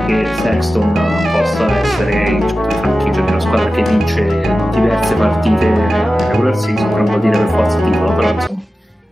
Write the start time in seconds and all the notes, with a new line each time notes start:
Already playing: A1
0.09 F#3 C#4 F#4 F#5, high conga, low agogo
0.24 C#4, high conga
0.38 A3 A4 C#5, high conga, low timbale, low agogo, claves
0.52 E2 F#3 F#4 F#5, high conga, low agogo
0.67 high conga
0.81 A3 A4 C#5, high conga, low agogo
0.95 E2 E5, high conga, low timbale, low agogo, claves
1.10 G#3 G#4 G#5, high conga
1.25 D5, high conga, low agogo, claves
1.39 B3 B4 C5 D5, high conga
1.53 E4, high conga, low timbale, low agogo
1.68 B1 G#3 G4 G#4 G#5, high conga, low conga, low agogo, claves
1.83 G#4, high conga, low conga, high timbale
1.97 B1 B3 B4 D5, high conga, high timbale, low agogo
2.12 A1 G#2 G#3, high conga, low timbale, low agogo, claves
2.27 F#3 F#4 F#5, high conga, low timbale
2.41 A2 F#3 A3 F#4 F#5, high conga, low agogo
2.56 A2 A3 C#4 C#5 C#6, high conga
2.70 high conga, low timbale, low agogo, claves
2.84 C#2 G#2 F#3 G#3 F#4 F#5, high conga, low agogo
2.99 A3 A4 A5, high conga
3.13 F#2 F#3 F#4 F#5, high conga, low agogo
3.27 E2, high conga, low timbale, low agogo, claves
3.42 A2 G#3 A3 G#4 G#5, high conga
3.57 G#2 G#3, high conga, low agogo, claves
3.71 B2 B3 B4 B5, high conga
3.86 high conga, low timbale, low agogo
4.00 E2 G#3 G#4 G#5, high conga, low conga, low agogo, claves
4.15 B3 B4 B5, high conga, low conga
4.29 E4 E5 E6, high conga, low agogo
4.43 A1 G#2 G#3, high conga, low timbale, low agogo, claves
4.58 C#4 C#5 C#6, high conga
4.73 A2 F#3 A3 F#4 F#5, high conga, low agogo
4.88 A2 A3 C#4 C#5 C#6, high conga
5.03 high conga, low timbale, low agogo, claves
5.16 E2 G#2 F#3 G#3 F#4 F#5, high conga, low agogo
5.32 A3 A4 A5, high conga
5.46 F#2 F#3 F#4 F#5, high conga, low agogo
5.60 E2, high conga, low timbale, low agogo, claves
5.76 A2 G#3 A3 G#4 G#5, high conga
5.90 G#2 G#3, high conga, low agogo, claves
6.05 B2 B3 B4 B5, high conga
6.19 high conga, low timbale, low agogo
6.33 G#2 G#3 G#4 G#5, high conga, low conga, low agogo, claves
6.48 B3 B4 B5, high conga
6.63 E4 E5 E6, high conga, low agogo
6.76 G#2 A2 G#3, high conga, low timbale, low agogo, claves
6.92 C#4 C#5 C#6, high conga
7.06 A2 F#3 A3 F#4 F#5, high conga, low agogo
7.20 A2 A3 C#4 C#5 C#6, high conga
7.34 high conga, low timbale, low agogo, claves
7.49 E2 G#2 F#3 G#3 F#4 F#5, high conga, low agogo
7.64 A3 A4 A5, high conga
7.79 F#2 F#3 F#4 F#5, high conga, low agogo
7.92 E2, high conga, low timbale, low agogo, claves
8.07 A2 G#3 A3 G#4 G#5, high conga
8.22 G#2 G#3, high conga, low agogo, claves
8.36 B2 B3 B4 B5, high conga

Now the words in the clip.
che Sexton possa essere il giocatore franchigia di una squadra che vince diverse partite a regular season, che non vuol dire per forza titolo, però insomma,